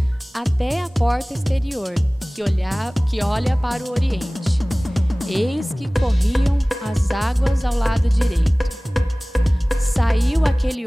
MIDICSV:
0, 0, Header, 1, 3, 480
1, 0, Start_track
1, 0, Tempo, 500000
1, 1883, Time_signature, 4, 2, 24, 8
1, 10327, End_track
2, 0, Start_track
2, 0, Title_t, "Analog synth bass"
2, 0, Program_c, 0, 38
2, 5725, Note_on_c, 0, 34, 100
2, 6038, Note_off_c, 0, 34, 0
2, 6097, Note_on_c, 0, 34, 100
2, 6260, Note_off_c, 0, 34, 0
2, 6339, Note_on_c, 0, 29, 79
2, 6413, Note_off_c, 0, 29, 0
2, 6685, Note_on_c, 0, 34, 89
2, 6782, Note_off_c, 0, 34, 0
2, 7059, Note_on_c, 0, 34, 91
2, 7302, Note_on_c, 0, 29, 86
2, 7316, Note_off_c, 0, 34, 0
2, 7597, Note_off_c, 0, 29, 0
2, 7646, Note_on_c, 0, 34, 101
2, 7958, Note_off_c, 0, 34, 0
2, 8020, Note_on_c, 0, 34, 100
2, 8182, Note_off_c, 0, 34, 0
2, 8259, Note_on_c, 0, 29, 80
2, 8333, Note_off_c, 0, 29, 0
2, 8604, Note_on_c, 0, 34, 92
2, 8701, Note_off_c, 0, 34, 0
2, 8980, Note_on_c, 0, 34, 90
2, 9218, Note_on_c, 0, 29, 94
2, 9233, Note_off_c, 0, 34, 0
2, 9515, Note_off_c, 0, 29, 0
2, 9564, Note_on_c, 0, 34, 99
2, 9878, Note_off_c, 0, 34, 0
2, 9937, Note_on_c, 0, 34, 105
2, 10100, Note_off_c, 0, 34, 0
2, 10176, Note_on_c, 0, 29, 82
2, 10252, Note_off_c, 0, 29, 0
2, 10327, End_track
3, 0, Start_track
3, 0, Title_t, "Drums"
3, 197, Note_on_c, 9, 46, 87
3, 198, Note_on_c, 9, 82, 88
3, 293, Note_off_c, 9, 46, 0
3, 294, Note_off_c, 9, 82, 0
3, 336, Note_on_c, 9, 42, 46
3, 337, Note_on_c, 9, 82, 50
3, 432, Note_off_c, 9, 42, 0
3, 433, Note_off_c, 9, 82, 0
3, 439, Note_on_c, 9, 42, 69
3, 439, Note_on_c, 9, 47, 63
3, 439, Note_on_c, 9, 82, 39
3, 442, Note_on_c, 9, 36, 116
3, 535, Note_off_c, 9, 42, 0
3, 535, Note_off_c, 9, 47, 0
3, 535, Note_off_c, 9, 82, 0
3, 538, Note_off_c, 9, 36, 0
3, 679, Note_on_c, 9, 45, 80
3, 679, Note_on_c, 9, 46, 86
3, 679, Note_on_c, 9, 82, 87
3, 775, Note_off_c, 9, 45, 0
3, 775, Note_off_c, 9, 46, 0
3, 775, Note_off_c, 9, 82, 0
3, 817, Note_on_c, 9, 82, 53
3, 913, Note_off_c, 9, 82, 0
3, 921, Note_on_c, 9, 42, 71
3, 921, Note_on_c, 9, 47, 65
3, 922, Note_on_c, 9, 82, 37
3, 923, Note_on_c, 9, 36, 109
3, 1017, Note_off_c, 9, 42, 0
3, 1017, Note_off_c, 9, 47, 0
3, 1018, Note_off_c, 9, 82, 0
3, 1019, Note_off_c, 9, 36, 0
3, 1058, Note_on_c, 9, 42, 33
3, 1154, Note_off_c, 9, 42, 0
3, 1160, Note_on_c, 9, 46, 92
3, 1161, Note_on_c, 9, 82, 91
3, 1256, Note_off_c, 9, 46, 0
3, 1257, Note_off_c, 9, 82, 0
3, 1298, Note_on_c, 9, 42, 33
3, 1298, Note_on_c, 9, 45, 91
3, 1299, Note_on_c, 9, 82, 48
3, 1394, Note_off_c, 9, 42, 0
3, 1394, Note_off_c, 9, 45, 0
3, 1395, Note_off_c, 9, 82, 0
3, 1403, Note_on_c, 9, 42, 70
3, 1403, Note_on_c, 9, 47, 69
3, 1404, Note_on_c, 9, 36, 108
3, 1404, Note_on_c, 9, 82, 38
3, 1499, Note_off_c, 9, 42, 0
3, 1499, Note_off_c, 9, 47, 0
3, 1500, Note_off_c, 9, 36, 0
3, 1500, Note_off_c, 9, 82, 0
3, 1643, Note_on_c, 9, 46, 86
3, 1644, Note_on_c, 9, 82, 83
3, 1739, Note_off_c, 9, 46, 0
3, 1740, Note_off_c, 9, 82, 0
3, 1780, Note_on_c, 9, 42, 49
3, 1781, Note_on_c, 9, 82, 51
3, 1876, Note_off_c, 9, 42, 0
3, 1877, Note_off_c, 9, 82, 0
3, 1886, Note_on_c, 9, 36, 115
3, 1887, Note_on_c, 9, 42, 70
3, 1887, Note_on_c, 9, 47, 70
3, 1888, Note_on_c, 9, 82, 35
3, 1982, Note_off_c, 9, 36, 0
3, 1983, Note_off_c, 9, 42, 0
3, 1983, Note_off_c, 9, 47, 0
3, 1984, Note_off_c, 9, 82, 0
3, 2127, Note_on_c, 9, 46, 91
3, 2127, Note_on_c, 9, 47, 72
3, 2128, Note_on_c, 9, 82, 86
3, 2223, Note_off_c, 9, 46, 0
3, 2223, Note_off_c, 9, 47, 0
3, 2224, Note_off_c, 9, 82, 0
3, 2262, Note_on_c, 9, 42, 48
3, 2262, Note_on_c, 9, 82, 48
3, 2358, Note_off_c, 9, 42, 0
3, 2358, Note_off_c, 9, 82, 0
3, 2365, Note_on_c, 9, 42, 73
3, 2365, Note_on_c, 9, 47, 80
3, 2366, Note_on_c, 9, 36, 117
3, 2366, Note_on_c, 9, 82, 38
3, 2461, Note_off_c, 9, 42, 0
3, 2461, Note_off_c, 9, 47, 0
3, 2462, Note_off_c, 9, 36, 0
3, 2462, Note_off_c, 9, 82, 0
3, 2605, Note_on_c, 9, 45, 78
3, 2605, Note_on_c, 9, 46, 90
3, 2605, Note_on_c, 9, 47, 78
3, 2606, Note_on_c, 9, 82, 89
3, 2701, Note_off_c, 9, 45, 0
3, 2701, Note_off_c, 9, 46, 0
3, 2701, Note_off_c, 9, 47, 0
3, 2702, Note_off_c, 9, 82, 0
3, 2742, Note_on_c, 9, 82, 50
3, 2838, Note_off_c, 9, 82, 0
3, 2845, Note_on_c, 9, 42, 69
3, 2845, Note_on_c, 9, 47, 82
3, 2846, Note_on_c, 9, 36, 114
3, 2846, Note_on_c, 9, 82, 38
3, 2941, Note_off_c, 9, 42, 0
3, 2941, Note_off_c, 9, 47, 0
3, 2942, Note_off_c, 9, 36, 0
3, 2942, Note_off_c, 9, 82, 0
3, 2980, Note_on_c, 9, 42, 34
3, 3076, Note_off_c, 9, 42, 0
3, 3082, Note_on_c, 9, 46, 94
3, 3082, Note_on_c, 9, 47, 87
3, 3083, Note_on_c, 9, 82, 93
3, 3086, Note_on_c, 9, 36, 57
3, 3178, Note_off_c, 9, 46, 0
3, 3178, Note_off_c, 9, 47, 0
3, 3179, Note_off_c, 9, 82, 0
3, 3182, Note_off_c, 9, 36, 0
3, 3221, Note_on_c, 9, 45, 89
3, 3222, Note_on_c, 9, 82, 50
3, 3317, Note_off_c, 9, 45, 0
3, 3318, Note_off_c, 9, 82, 0
3, 3324, Note_on_c, 9, 42, 68
3, 3324, Note_on_c, 9, 47, 86
3, 3324, Note_on_c, 9, 82, 37
3, 3326, Note_on_c, 9, 36, 105
3, 3420, Note_off_c, 9, 42, 0
3, 3420, Note_off_c, 9, 47, 0
3, 3420, Note_off_c, 9, 82, 0
3, 3422, Note_off_c, 9, 36, 0
3, 3562, Note_on_c, 9, 46, 91
3, 3562, Note_on_c, 9, 47, 83
3, 3563, Note_on_c, 9, 82, 86
3, 3658, Note_off_c, 9, 46, 0
3, 3658, Note_off_c, 9, 47, 0
3, 3659, Note_off_c, 9, 82, 0
3, 3701, Note_on_c, 9, 42, 47
3, 3702, Note_on_c, 9, 82, 53
3, 3797, Note_off_c, 9, 42, 0
3, 3798, Note_off_c, 9, 82, 0
3, 3804, Note_on_c, 9, 42, 66
3, 3804, Note_on_c, 9, 47, 91
3, 3805, Note_on_c, 9, 36, 115
3, 3805, Note_on_c, 9, 82, 36
3, 3900, Note_off_c, 9, 42, 0
3, 3900, Note_off_c, 9, 47, 0
3, 3901, Note_off_c, 9, 36, 0
3, 3901, Note_off_c, 9, 82, 0
3, 3938, Note_on_c, 9, 42, 34
3, 3938, Note_on_c, 9, 47, 84
3, 4034, Note_off_c, 9, 42, 0
3, 4034, Note_off_c, 9, 47, 0
3, 4043, Note_on_c, 9, 46, 94
3, 4043, Note_on_c, 9, 47, 93
3, 4043, Note_on_c, 9, 82, 83
3, 4139, Note_off_c, 9, 46, 0
3, 4139, Note_off_c, 9, 47, 0
3, 4139, Note_off_c, 9, 82, 0
3, 4180, Note_on_c, 9, 42, 45
3, 4180, Note_on_c, 9, 47, 80
3, 4181, Note_on_c, 9, 82, 50
3, 4276, Note_off_c, 9, 42, 0
3, 4276, Note_off_c, 9, 47, 0
3, 4277, Note_off_c, 9, 82, 0
3, 4283, Note_on_c, 9, 42, 73
3, 4283, Note_on_c, 9, 47, 100
3, 4284, Note_on_c, 9, 82, 39
3, 4285, Note_on_c, 9, 36, 117
3, 4379, Note_off_c, 9, 42, 0
3, 4379, Note_off_c, 9, 47, 0
3, 4380, Note_off_c, 9, 82, 0
3, 4381, Note_off_c, 9, 36, 0
3, 4419, Note_on_c, 9, 42, 33
3, 4419, Note_on_c, 9, 47, 86
3, 4515, Note_off_c, 9, 42, 0
3, 4515, Note_off_c, 9, 47, 0
3, 4520, Note_on_c, 9, 45, 75
3, 4520, Note_on_c, 9, 46, 100
3, 4520, Note_on_c, 9, 47, 103
3, 4521, Note_on_c, 9, 82, 89
3, 4525, Note_on_c, 9, 36, 62
3, 4616, Note_off_c, 9, 45, 0
3, 4616, Note_off_c, 9, 46, 0
3, 4616, Note_off_c, 9, 47, 0
3, 4617, Note_off_c, 9, 82, 0
3, 4621, Note_off_c, 9, 36, 0
3, 4657, Note_on_c, 9, 42, 33
3, 4657, Note_on_c, 9, 47, 89
3, 4658, Note_on_c, 9, 82, 49
3, 4753, Note_off_c, 9, 42, 0
3, 4753, Note_off_c, 9, 47, 0
3, 4754, Note_off_c, 9, 82, 0
3, 4762, Note_on_c, 9, 42, 69
3, 4762, Note_on_c, 9, 47, 99
3, 4763, Note_on_c, 9, 82, 38
3, 4764, Note_on_c, 9, 36, 116
3, 4858, Note_off_c, 9, 42, 0
3, 4858, Note_off_c, 9, 47, 0
3, 4859, Note_off_c, 9, 82, 0
3, 4860, Note_off_c, 9, 36, 0
3, 4897, Note_on_c, 9, 42, 33
3, 4897, Note_on_c, 9, 47, 92
3, 4993, Note_off_c, 9, 42, 0
3, 4993, Note_off_c, 9, 47, 0
3, 5000, Note_on_c, 9, 46, 101
3, 5000, Note_on_c, 9, 47, 107
3, 5001, Note_on_c, 9, 82, 94
3, 5096, Note_off_c, 9, 46, 0
3, 5096, Note_off_c, 9, 47, 0
3, 5097, Note_off_c, 9, 82, 0
3, 5138, Note_on_c, 9, 42, 31
3, 5138, Note_on_c, 9, 45, 88
3, 5138, Note_on_c, 9, 47, 94
3, 5138, Note_on_c, 9, 82, 53
3, 5234, Note_off_c, 9, 42, 0
3, 5234, Note_off_c, 9, 45, 0
3, 5234, Note_off_c, 9, 47, 0
3, 5234, Note_off_c, 9, 82, 0
3, 5378, Note_on_c, 9, 48, 55
3, 5474, Note_off_c, 9, 48, 0
3, 5479, Note_on_c, 9, 47, 76
3, 5575, Note_off_c, 9, 47, 0
3, 5615, Note_on_c, 9, 45, 85
3, 5711, Note_off_c, 9, 45, 0
3, 5719, Note_on_c, 9, 37, 92
3, 5719, Note_on_c, 9, 42, 66
3, 5719, Note_on_c, 9, 45, 77
3, 5719, Note_on_c, 9, 49, 107
3, 5719, Note_on_c, 9, 82, 40
3, 5724, Note_on_c, 9, 36, 120
3, 5815, Note_off_c, 9, 37, 0
3, 5815, Note_off_c, 9, 42, 0
3, 5815, Note_off_c, 9, 45, 0
3, 5815, Note_off_c, 9, 49, 0
3, 5815, Note_off_c, 9, 82, 0
3, 5820, Note_off_c, 9, 36, 0
3, 5854, Note_on_c, 9, 42, 46
3, 5950, Note_off_c, 9, 42, 0
3, 5961, Note_on_c, 9, 46, 96
3, 5962, Note_on_c, 9, 82, 88
3, 6057, Note_off_c, 9, 46, 0
3, 6058, Note_off_c, 9, 82, 0
3, 6096, Note_on_c, 9, 37, 82
3, 6096, Note_on_c, 9, 42, 31
3, 6097, Note_on_c, 9, 82, 55
3, 6192, Note_off_c, 9, 37, 0
3, 6192, Note_off_c, 9, 42, 0
3, 6193, Note_off_c, 9, 82, 0
3, 6200, Note_on_c, 9, 42, 71
3, 6201, Note_on_c, 9, 82, 41
3, 6204, Note_on_c, 9, 36, 122
3, 6296, Note_off_c, 9, 42, 0
3, 6297, Note_off_c, 9, 82, 0
3, 6300, Note_off_c, 9, 36, 0
3, 6339, Note_on_c, 9, 42, 46
3, 6435, Note_off_c, 9, 42, 0
3, 6442, Note_on_c, 9, 37, 98
3, 6442, Note_on_c, 9, 46, 82
3, 6443, Note_on_c, 9, 82, 94
3, 6538, Note_off_c, 9, 37, 0
3, 6538, Note_off_c, 9, 46, 0
3, 6539, Note_off_c, 9, 82, 0
3, 6581, Note_on_c, 9, 42, 30
3, 6581, Note_on_c, 9, 45, 80
3, 6582, Note_on_c, 9, 82, 53
3, 6677, Note_off_c, 9, 42, 0
3, 6677, Note_off_c, 9, 45, 0
3, 6678, Note_off_c, 9, 82, 0
3, 6684, Note_on_c, 9, 36, 111
3, 6685, Note_on_c, 9, 42, 67
3, 6686, Note_on_c, 9, 82, 39
3, 6780, Note_off_c, 9, 36, 0
3, 6781, Note_off_c, 9, 42, 0
3, 6782, Note_off_c, 9, 82, 0
3, 6821, Note_on_c, 9, 37, 85
3, 6821, Note_on_c, 9, 42, 45
3, 6917, Note_off_c, 9, 37, 0
3, 6917, Note_off_c, 9, 42, 0
3, 6924, Note_on_c, 9, 36, 58
3, 6924, Note_on_c, 9, 46, 96
3, 6925, Note_on_c, 9, 82, 94
3, 7020, Note_off_c, 9, 36, 0
3, 7020, Note_off_c, 9, 46, 0
3, 7021, Note_off_c, 9, 82, 0
3, 7063, Note_on_c, 9, 42, 31
3, 7063, Note_on_c, 9, 82, 50
3, 7159, Note_off_c, 9, 42, 0
3, 7159, Note_off_c, 9, 82, 0
3, 7164, Note_on_c, 9, 36, 117
3, 7165, Note_on_c, 9, 37, 91
3, 7165, Note_on_c, 9, 42, 66
3, 7166, Note_on_c, 9, 82, 39
3, 7260, Note_off_c, 9, 36, 0
3, 7261, Note_off_c, 9, 37, 0
3, 7261, Note_off_c, 9, 42, 0
3, 7262, Note_off_c, 9, 82, 0
3, 7302, Note_on_c, 9, 42, 46
3, 7398, Note_off_c, 9, 42, 0
3, 7404, Note_on_c, 9, 46, 82
3, 7405, Note_on_c, 9, 82, 93
3, 7500, Note_off_c, 9, 46, 0
3, 7501, Note_off_c, 9, 82, 0
3, 7542, Note_on_c, 9, 37, 84
3, 7542, Note_on_c, 9, 42, 32
3, 7542, Note_on_c, 9, 45, 89
3, 7543, Note_on_c, 9, 82, 55
3, 7638, Note_off_c, 9, 37, 0
3, 7638, Note_off_c, 9, 42, 0
3, 7638, Note_off_c, 9, 45, 0
3, 7639, Note_off_c, 9, 82, 0
3, 7644, Note_on_c, 9, 36, 127
3, 7646, Note_on_c, 9, 42, 63
3, 7647, Note_on_c, 9, 82, 40
3, 7740, Note_off_c, 9, 36, 0
3, 7742, Note_off_c, 9, 42, 0
3, 7743, Note_off_c, 9, 82, 0
3, 7784, Note_on_c, 9, 42, 44
3, 7880, Note_off_c, 9, 42, 0
3, 7884, Note_on_c, 9, 37, 90
3, 7884, Note_on_c, 9, 46, 92
3, 7885, Note_on_c, 9, 82, 90
3, 7980, Note_off_c, 9, 37, 0
3, 7980, Note_off_c, 9, 46, 0
3, 7981, Note_off_c, 9, 82, 0
3, 8021, Note_on_c, 9, 42, 31
3, 8022, Note_on_c, 9, 82, 55
3, 8117, Note_off_c, 9, 42, 0
3, 8118, Note_off_c, 9, 82, 0
3, 8123, Note_on_c, 9, 36, 124
3, 8124, Note_on_c, 9, 42, 68
3, 8124, Note_on_c, 9, 82, 43
3, 8219, Note_off_c, 9, 36, 0
3, 8220, Note_off_c, 9, 42, 0
3, 8220, Note_off_c, 9, 82, 0
3, 8259, Note_on_c, 9, 37, 82
3, 8259, Note_on_c, 9, 42, 45
3, 8355, Note_off_c, 9, 37, 0
3, 8355, Note_off_c, 9, 42, 0
3, 8361, Note_on_c, 9, 46, 82
3, 8362, Note_on_c, 9, 82, 97
3, 8457, Note_off_c, 9, 46, 0
3, 8458, Note_off_c, 9, 82, 0
3, 8499, Note_on_c, 9, 42, 32
3, 8499, Note_on_c, 9, 45, 77
3, 8500, Note_on_c, 9, 82, 55
3, 8595, Note_off_c, 9, 42, 0
3, 8595, Note_off_c, 9, 45, 0
3, 8596, Note_off_c, 9, 82, 0
3, 8602, Note_on_c, 9, 37, 96
3, 8602, Note_on_c, 9, 42, 67
3, 8603, Note_on_c, 9, 82, 40
3, 8604, Note_on_c, 9, 36, 116
3, 8698, Note_off_c, 9, 37, 0
3, 8698, Note_off_c, 9, 42, 0
3, 8699, Note_off_c, 9, 82, 0
3, 8700, Note_off_c, 9, 36, 0
3, 8735, Note_on_c, 9, 42, 44
3, 8831, Note_off_c, 9, 42, 0
3, 8841, Note_on_c, 9, 46, 90
3, 8842, Note_on_c, 9, 82, 98
3, 8937, Note_off_c, 9, 46, 0
3, 8938, Note_off_c, 9, 82, 0
3, 8976, Note_on_c, 9, 37, 86
3, 8976, Note_on_c, 9, 42, 31
3, 8977, Note_on_c, 9, 82, 56
3, 9072, Note_off_c, 9, 37, 0
3, 9072, Note_off_c, 9, 42, 0
3, 9073, Note_off_c, 9, 82, 0
3, 9083, Note_on_c, 9, 36, 118
3, 9083, Note_on_c, 9, 42, 65
3, 9084, Note_on_c, 9, 82, 39
3, 9179, Note_off_c, 9, 36, 0
3, 9179, Note_off_c, 9, 42, 0
3, 9180, Note_off_c, 9, 82, 0
3, 9220, Note_on_c, 9, 42, 45
3, 9316, Note_off_c, 9, 42, 0
3, 9321, Note_on_c, 9, 37, 98
3, 9321, Note_on_c, 9, 46, 81
3, 9322, Note_on_c, 9, 82, 92
3, 9417, Note_off_c, 9, 37, 0
3, 9417, Note_off_c, 9, 46, 0
3, 9418, Note_off_c, 9, 82, 0
3, 9459, Note_on_c, 9, 42, 31
3, 9460, Note_on_c, 9, 82, 57
3, 9555, Note_off_c, 9, 42, 0
3, 9556, Note_off_c, 9, 82, 0
3, 9560, Note_on_c, 9, 42, 61
3, 9560, Note_on_c, 9, 45, 82
3, 9561, Note_on_c, 9, 82, 41
3, 9563, Note_on_c, 9, 36, 124
3, 9656, Note_off_c, 9, 42, 0
3, 9656, Note_off_c, 9, 45, 0
3, 9657, Note_off_c, 9, 82, 0
3, 9659, Note_off_c, 9, 36, 0
3, 9697, Note_on_c, 9, 37, 82
3, 9697, Note_on_c, 9, 42, 41
3, 9793, Note_off_c, 9, 37, 0
3, 9793, Note_off_c, 9, 42, 0
3, 9800, Note_on_c, 9, 46, 88
3, 9801, Note_on_c, 9, 82, 93
3, 9896, Note_off_c, 9, 46, 0
3, 9897, Note_off_c, 9, 82, 0
3, 9936, Note_on_c, 9, 42, 29
3, 9937, Note_on_c, 9, 82, 53
3, 10032, Note_off_c, 9, 42, 0
3, 10033, Note_off_c, 9, 82, 0
3, 10038, Note_on_c, 9, 37, 96
3, 10038, Note_on_c, 9, 42, 66
3, 10039, Note_on_c, 9, 82, 43
3, 10042, Note_on_c, 9, 36, 127
3, 10134, Note_off_c, 9, 37, 0
3, 10134, Note_off_c, 9, 42, 0
3, 10135, Note_off_c, 9, 82, 0
3, 10138, Note_off_c, 9, 36, 0
3, 10175, Note_on_c, 9, 42, 43
3, 10271, Note_off_c, 9, 42, 0
3, 10279, Note_on_c, 9, 46, 79
3, 10280, Note_on_c, 9, 82, 99
3, 10327, Note_off_c, 9, 46, 0
3, 10327, Note_off_c, 9, 82, 0
3, 10327, End_track
0, 0, End_of_file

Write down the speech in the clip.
até a porta exterior, que, olha, que olha para o oriente. Eis que corriam as águas ao lado direito saiu aquele